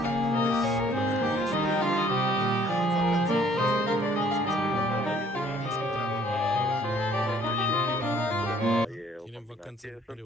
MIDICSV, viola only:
0, 0, Header, 1, 2, 480
1, 0, Start_track
1, 0, Tempo, 590551
1, 1231, Time_signature, 3, 2, 24, 8
1, 7192, End_track
2, 0, Start_track
2, 0, Title_t, "Viola"
2, 0, Program_c, 0, 41
2, 0, Note_on_c, 0, 58, 83
2, 746, Note_on_c, 0, 60, 72
2, 758, Note_off_c, 0, 58, 0
2, 986, Note_on_c, 0, 58, 72
2, 998, Note_off_c, 0, 60, 0
2, 1218, Note_off_c, 0, 58, 0
2, 1223, Note_on_c, 0, 55, 84
2, 2181, Note_on_c, 0, 53, 74
2, 2193, Note_off_c, 0, 55, 0
2, 2662, Note_off_c, 0, 53, 0
2, 2667, Note_on_c, 0, 58, 80
2, 2732, Note_off_c, 0, 58, 0
2, 2902, Note_on_c, 0, 56, 74
2, 3610, Note_off_c, 0, 56, 0
2, 3624, Note_on_c, 0, 55, 69
2, 4101, Note_off_c, 0, 55, 0
2, 6997, Note_on_c, 0, 58, 78
2, 7192, Note_off_c, 0, 58, 0
2, 7192, End_track
0, 0, End_of_file